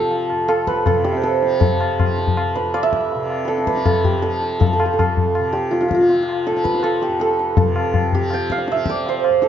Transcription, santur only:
Already playing: F4 G4 A4 G5
0.48 A4
0.68 B4
0.87 A4
1.04 G4
1.08 E5 F5
1.15 C5 D5
1.22 A4 B4
1.60 A4
2.55 B4
2.74 D5
2.83 E5
3.45 A4 B4
3.67 B4
3.85 A4
4.04 G4
4.22 A4
4.60 A4
4.66 A4
4.73 A4
4.79 A4
4.86 A4
4.93 A4
5.00 A4
5.53 G4
5.71 F4
5.81 F4
5.88 F4
5.95 F4
6.02 F4
6.09 F4
6.15 F4
6.23 F4
6.47 A4
6.64 B4
6.79 B4
6.84 A4
7.03 G4
7.21 A4
7.57 A4
8.15 G4
8.34 G5
8.52 F5
8.72 E5
8.90 D5
9.09 C5
9.43 A4

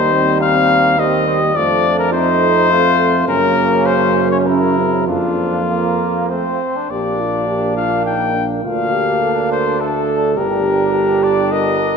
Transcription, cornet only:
Already playing: C5
0.41 F5
0.99 D#5
1.56 D5
1.99 A#4
2.13 C5
3.28 A#4
3.86 C5
4.31 C#5
4.46 A#4
5.07 F4
6.29 C5
6.90 D5
7.77 F5
8.06 G5
8.64 F5
9.52 C5
9.80 A4
10.37 A#4
11.23 D5
11.52 D#5

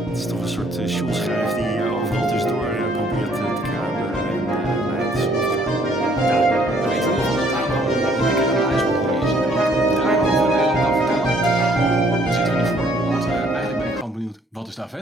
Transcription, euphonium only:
1.08 G#4
1.59 F4
2.11 G#4
2.61 F4
3.13 D4
4.64 F4
5.16 G4
5.66 D#4
6.17 C4
6.68 A#3
7.69 C4
8.21 E4
8.71 E4
8.87 D4
9.05 C4
9.22 D#4
11.75 C#4
11.90 F4
12.09 D#4
12.76 C#4
13.27 C4
13.78 D#4

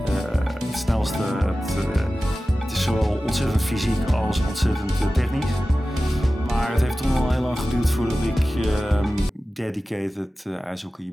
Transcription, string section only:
Already playing: A4 E5 B5
1.41 F#5 C#6 E6
3.56 F#6
5.70 D6
7.84 B5

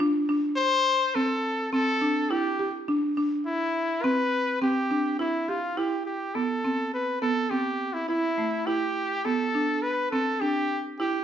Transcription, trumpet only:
0.57 C5
1.15 A4
1.72 A4
2.30 G4
3.46 E4
4.03 B4
4.62 G4
5.19 E4
5.49 F4
5.77 G4
6.06 G4
6.35 A4
6.94 B4
7.22 A4
7.50 G4
7.93 E4
8.08 E4
8.66 G4
9.25 A4
9.82 B4
10.11 A4
10.41 G4
10.99 G4

